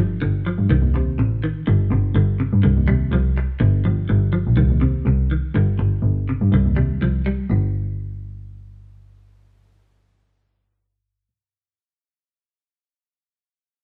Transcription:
0.00 0.16 F3 medium
0.22 0.50 G1 medium
0.22 0.40 D3 medium
0.46 0.65 F3 medium
0.58 0.67 G2 medium
0.70 0.79 C2 loud
0.70 0.89 D#3 medium
0.82 0.91 D#2 medium
0.94 1.12 C3 medium
0.94 1.14 C3 medium
1.19 1.37 A1 medium
1.19 1.38 C3 medium
1.44 1.62 D#3 medium
1.67 1.85 G1 medium
1.67 1.86 D3 medium
1.91 2.00 G1 medium
1.91 2.10 C3 medium
2.15 2.43 G1 medium
2.15 2.34 D3 medium
2.40 2.59 C3 medium
2.53 2.61 G2 medium
2.63 2.74 C2 medium
2.63 2.82 D3 medium
2.77 2.85 D#2 medium
2.88 3.07 C3 medium
2.88 3.07 G3 medium
3.12 3.30 C2 medium
3.12 3.32 F3 medium
3.38 muted clean electric guitar stroke medium
3.60 3.79 G1 medium
3.60 3.79 D3 medium
3.85 3.96 G1 medium
3.85 4.04 F3 medium
4.09 4.38 G1 medium
4.09 4.28 D3 medium
4.33 4.52 F3 medium
4.47 4.55 A#1 medium
4.57 4.67 C2 loud
4.57 4.76 D#3 medium
4.70 4.79 D#2 medium
4.81 5.00 C3 medium
4.81 5.01 C3 medium
5.05 5.24 C2 medium
5.05 5.26 C3 medium
5.31 5.50 D#3 medium
5.55 5.73 G1 loud
5.55 5.75 D3 medium
5.79 5.89 G1 medium
5.79 muted clean electric guitar stroke medium
6.02 6.31 G1 medium
6.29 6.48 C3 medium
6.42 6.50 G2 medium
6.52 6.62 C2 medium
6.52 6.72 D3 medium
6.66 6.74 D#2 medium
6.76 6.96 C3 medium
6.76 6.96 G3 medium
7.02 7.20 C2 medium
7.02 7.21 F3 medium
7.26 7.45 G3 medium
7.50 11.45 G1 medium
7.50 7.65 G2 medium

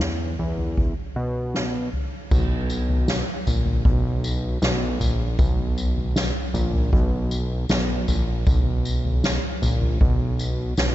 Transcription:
0.00 0.36 E2 medium
0.00 snare loud
0.39 0.94 E2 medium
0.39 floor tom soft
0.58 floor tom medium
0.77 kick medium
0.77 floor tom medium
1.16 1.89 B2 medium
1.54 snare medium
1.93 floor tom medium
2.31 3.24 B1 loud
2.31 kick loud
2.31 floor tom loud
2.31 crash medium
2.31 tambourine medium
2.70 tambourine medium
2.89 floor tom medium
3.08 snare loud
3.08 tambourine loud
3.47 3.83 A#1 medium
3.47 floor tom medium
3.47 tambourine medium
3.66 floor tom medium
3.85 4.58 B1 loud
3.85 kick loud
3.85 floor tom medium
4.24 tambourine medium
4.62 4.99 B1 loud
4.62 snare loud
4.62 tambourine medium
5.00 5.37 A#1 medium
5.00 floor tom medium
5.00 tambourine medium
5.39 6.31 B1 medium
5.39 kick loud
5.39 floor tom loud
5.39 tambourine medium
5.78 tambourine medium
5.97 floor tom medium
6.16 snare loud
6.16 tambourine loud
6.54 6.91 A#1 loud
6.54 floor tom medium
6.54 tambourine medium
6.74 floor tom medium
6.92 7.66 B1 loud
6.92 kick loud
6.92 floor tom medium
7.31 tambourine medium
7.69 8.06 B1 loud
7.69 snare loud
7.69 tambourine loud
8.08 8.45 A#1 medium
8.08 floor tom medium
8.08 tambourine medium
8.47 9.39 B1 loud
8.47 kick loud
8.47 floor tom loud
8.47 tambourine medium
8.85 tambourine medium
9.05 floor tom medium
9.24 snare loud
9.24 tambourine loud
9.62 9.99 A#1 medium
9.62 floor tom medium
9.62 tambourine medium
9.81 floor tom medium
10.01 10.74 B1 loud
10.01 kick medium
10.01 floor tom medium
10.39 tambourine medium
10.77 10.95 B1 loud
10.77 snare loud
10.77 tambourine medium

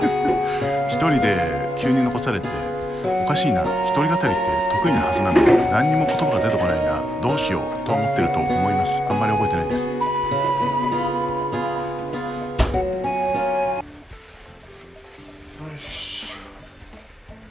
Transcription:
0.00 0.60 C#3 medium
0.00 0.91 B3 medium
0.00 0.68 F#4 medium
0.00 1.23 G#4 medium
0.00 0.61 F#5 medium
0.61 3.04 C#3 medium
0.61 1.79 F5 medium
0.92 1.21 B3 medium
1.22 1.81 B3 medium
1.22 1.83 F4 medium
1.22 1.83 G#4 medium
1.83 2.42 B3 medium
1.83 2.44 F4 medium
1.83 2.43 G#4 medium
2.43 3.10 B3 medium
2.43 3.65 F4 medium
2.43 3.11 G#4 medium
3.04 6.54 F#3 medium
3.04 3.61 F#5 loud
3.34 3.64 C#4 medium
3.64 4.25 C#4 medium
3.64 4.24 F4 medium
3.64 4.26 A#4 medium
3.64 4.21 A#5 loud
4.25 4.85 C#4 medium
4.25 4.85 F4 medium
4.25 4.87 A#4 medium
4.25 4.87 A#5 loud
4.85 5.76 C#4 medium
4.85 5.53 F4 medium
4.85 6.08 A#4 medium
4.85 5.48 G#5 loud
5.46 7.89 B2 medium
5.46 6.38 F#5 loud
5.77 6.07 C#4 medium
6.07 6.67 C#4 medium
6.07 6.67 D#4 medium
6.07 6.68 A#4 medium
6.37 6.98 D#5 medium
6.68 7.28 C#4 medium
6.68 7.28 D#4 medium
6.68 7.28 A#4 medium
7.28 8.19 C#4 medium
7.28 7.95 D#4 medium
7.28 7.95 A#4 medium
7.88 10.30 C#3 medium
7.88 8.20 F5 medium
8.19 8.49 B3 medium
8.19 9.12 F#5 loud
8.49 9.09 B3 medium
8.49 9.09 F#4 medium
8.49 9.11 G#4 medium
9.10 9.70 B3 medium
9.10 9.70 F#4 medium
9.10 9.71 G#4 medium
9.10 9.71 G#5 medium
9.70 10.61 B3 medium
9.70 10.37 F#4 medium
9.70 10.92 G#4 medium
10.01 11.79 B5 loud
10.31 12.74 C#3 medium
10.61 10.90 B3 medium
10.92 11.51 B3 medium
10.92 11.53 F4 medium
10.92 11.52 G#4 medium
11.52 12.12 B3 medium
11.52 12.13 F4 medium
11.52 12.13 G#4 medium
12.13 12.80 B3 medium
12.13 13.34 F4 medium
12.13 12.80 G#4 medium
12.74 13.81 F#3 medium
12.74 12.81 F#5 medium
13.04 13.34 C#4 medium
13.04 13.81 G#5 loud
13.34 13.81 C#4 medium
13.34 13.81 F4 medium
13.34 13.81 A#4 medium

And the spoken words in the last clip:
一人で急に残されておかしいな一人語りって得意なはずなのに何にも言葉が出てこないなどうしようと思ってると思います。あんまり覚えてないです。よし。